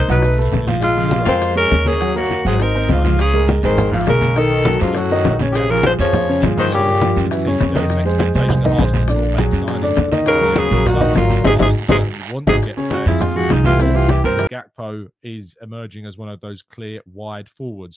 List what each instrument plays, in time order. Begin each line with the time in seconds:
0.08 upright bass B1, grand piano F#3 F#4 F#5, tenor saxophone D#4, alto saxophone B4, high bongo, high conga, short guiro, maracas
0.22 grand piano A3 A4 B4, high bongo, high conga, long guiro, maracas
0.37 grand piano A3 A4 B4, high conga, maracas
0.52 upright bass A#1, high bongo, low bongo, high conga, short guiro, maracas
0.67 grand piano F3 F4 F5, high bongo, high conga, short guiro, maracas
0.81 tenor saxophone G#3, alto saxophone F4, high bongo, high conga, long guiro, maracas
0.97 grand piano F3 F4 F5, high bongo, high conga, maracas
1.11 high bongo, high conga, short guiro, maracas
1.25 upright bass F2, grand piano G#3 G#4 A#4, tenor saxophone F4, alto saxophone C5, high bongo, high conga, short guiro, maracas
1.41 high bongo, high conga, long guiro, maracas
1.55 grand piano G#3 G#4 A#4, tenor saxophone C#4, alto saxophone A#4, high conga, maracas
1.71 upright bass D#2, high bongo, low bongo, high conga, short guiro, maracas
1.85 grand piano A#3 A#4 C#5, tenor saxophone C#4, alto saxophone G#4, high bongo, high conga, short guiro, maracas
2.01 grand piano F#3 F#4 F#5, high bongo, high conga, long guiro, maracas
2.15 grand piano A#3 A#4 C#5, tenor saxophone A#3, alto saxophone F#4, high bongo, high conga, maracas
2.30 high bongo, high conga, short guiro, maracas
2.45 upright bass G#1, grand piano F#3 F#4 F#5, tenor saxophone C4, alto saxophone G#4, high bongo, high conga, short guiro, maracas
2.60 grand piano C4 C5 D#5, tenor saxophone D#4, alto saxophone A#4, high bongo, high conga, long guiro, maracas
2.75 grand piano C4 C5 D#5, high conga, maracas
2.89 upright bass C#2, tenor saxophone G#2, alto saxophone F4, high bongo, low bongo, high conga, short guiro, maracas
3.04 grand piano F3 F4 F5, high bongo, high conga, short guiro, maracas
3.19 tenor saxophone C#3, alto saxophone G#4, high bongo, long guiro, maracas
3.34 grand piano G#3 G#4 A#4, high conga, maracas
3.49 high bongo, high conga, short guiro, maracas
3.63 upright bass G#1, tenor saxophone D#3, grand piano G#3 G#4 A#4, alto saxophone C5, short guiro, maracas
3.78 high bongo, high conga, low conga, long guiro, maracas
3.92 grand piano F3 F4 F5, high conga, low conga, maracas
4.07 upright bass B1, tenor saxophone C#3, grand piano G#3 G#4 A#4, alto saxophone A#4, high bongo, low bongo, high conga, short guiro, maracas
4.21 high conga, short guiro, maracas
4.36 tenor saxophone D#3, grand piano D#3 D#4 D#5, alto saxophone A4, high bongo, high conga, long guiro, maracas
4.51 high bongo, high conga, maracas
4.65 grand piano F#3 F#4 A4, high bongo, high conga, short guiro, maracas
4.80 upright bass F#2, tenor saxophone G#2, alto saxophone F4, high bongo, short guiro, maracas
4.94 tenor saxophone A2, grand piano F#3 F#4 A4, alto saxophone F#4, high bongo, high conga, long guiro, maracas
5.10 grand piano D#3 D#4 D#5, high conga, maracas
5.24 upright bass A#1, high bongo, low bongo, high conga, short guiro, maracas
5.39 grand piano C#3 C#4 C#5, high bongo, high conga, short guiro, maracas
5.52 tenor saxophone A2, alto saxophone G4 G#4, high bongo, long guiro, maracas
5.57 tenor saxophone C3
5.69 tenor saxophone C#3, grand piano F3 F4 G#4, alto saxophone A#4, high conga, maracas
5.83 tenor saxophone F3, alto saxophone C5, high bongo, high conga, short guiro, maracas
5.99 upright bass F2, grand piano F3 F4 G#4, tenor saxophone F3, alto saxophone C#5, short guiro, maracas
6.13 high bongo, high conga, low conga, long guiro, maracas
6.28 grand piano C#3 C#4 C#5, high conga, maracas
6.43 upright bass G2, grand piano F3 F4 G#4, high bongo, low bongo, high conga, short guiro, maracas
6.58 tenor saxophone D#3, alto saxophone C5, high conga, short guiro, maracas
6.72 tenor saxophone A#2, grand piano C#3 C#4 C#5, alto saxophone G4, high bongo, high conga, long guiro, maracas
6.88 high bongo, high conga, maracas
7.01 grand piano F3 F4 G4, high bongo, high conga, short guiro, maracas
7.16 upright bass F#2, high bongo, short guiro, maracas
7.31 grand piano E3 E4 F#4, high bongo, high conga, long guiro, maracas
7.46 grand piano C#3 C#4 C#5, high conga, maracas
7.60 upright bass F2, high bongo, low bongo, high conga, short guiro, maracas
7.75 grand piano D#3 D#4 D#5, high bongo, high conga, short guiro, maracas
7.90 high bongo, long guiro, maracas
8.05 grand piano G#3 G#4 C5, high conga, maracas
8.20 high bongo, high conga, short guiro, maracas
8.35 upright bass C2, grand piano G#3 G#4 C5, short guiro, maracas
8.49 high bongo, high conga, low conga, long guiro, maracas
8.65 grand piano D#3 D#4 D#5, high conga, low conga, maracas
8.79 upright bass A#1, grand piano G#3 G#4 C5, high bongo, low bongo, high conga, short guiro, maracas
8.93 high conga, short guiro, maracas
9.08 grand piano D3 D4 D5, high bongo, long guiro, maracas
9.23 high bongo, high conga, maracas
9.37 grand piano F#3 F#4 G#4, high bongo, high conga, short guiro, maracas
9.52 upright bass F#2, high bongo, short guiro, maracas
9.68 grand piano F#3 F#4 G#4, high bongo, high conga, long guiro, maracas
9.82 grand piano D3 D4 D5, high conga, maracas
9.97 upright bass D#2, high bongo, low bongo, high conga, short guiro, maracas
10.12 grand piano D#3 D#4 D#5, high bongo, high conga, short guiro, maracas
10.26 tenor saxophone C#3, alto saxophone A#4, high bongo, high conga, long guiro, maracas
10.41 grand piano F#3 F#4 A#4, high conga, maracas
10.56 tenor saxophone C#3, alto saxophone G#4, high bongo, high conga, short guiro, maracas
10.71 upright bass A#1, grand piano F#3 F#4 A#4, short guiro, maracas
10.86 tenor saxophone A#2, alto saxophone F#4, high bongo, high conga, low conga, long guiro, maracas
11.01 grand piano D#3 D#4 D#5, high conga, low conga, maracas
11.15 upright bass G#1, tenor saxophone A#2, grand piano F#3 F#4 A#4, alto saxophone F4, high bongo, low bongo, high conga, short guiro, maracas
11.29 high conga, short guiro, maracas
11.44 upright bass G#1, tenor saxophone C3, grand piano D#4 F#4 G#4, alto saxophone G#4, low bongo, high conga, long guiro, maracas
11.59 upright bass G#1, tenor saxophone C3, grand piano D#4 F#4 G#4, alto saxophone G#4, low bongo, high conga, long guiro, maracas
11.88 upright bass G#1, tenor saxophone C3, grand piano D#4 F#4 G#4, alto saxophone G#4, low bongo, high conga, long guiro, maracas
12.47 upright bass G#1, tenor saxophone C3, grand piano D#4 F#4 G#4, alto saxophone G#4, low bongo, high conga, long guiro, maracas
12.62 high bongo, high conga, long guiro, maracas
12.77 grand piano C#3 C#4 C#5, high conga, maracas
12.91 alto saxophone F#4, high bongo, high conga, short guiro, maracas
13.06 upright bass F2, grand piano F3 F4 G#4, alto saxophone E4, short guiro, maracas
13.21 alto saxophone F4, high bongo, high conga, low conga, long guiro, maracas
13.35 grand piano F3 F4 G#4, alto saxophone F#4, high conga, maracas
13.50 upright bass C2, alto saxophone D#4, high bongo, low bongo, high conga, short guiro, maracas
13.64 grand piano E3 E4 G4, alto saxophone F4, high conga, short guiro, maracas
13.80 grand piano C3 C4 C5, alto saxophone E4, high bongo, long guiro, maracas
13.94 grand piano E3 E4 G4, alto saxophone F4, high bongo, high conga, maracas
14.09 alto saxophone G4, high bongo, high conga, short guiro, maracas
14.24 upright bass G2, grand piano C3 C4 C5, alto saxophone A#4, high bongo, short guiro, maracas
14.39 grand piano E3 E4 G4, high bongo, high conga, long guiro, maracas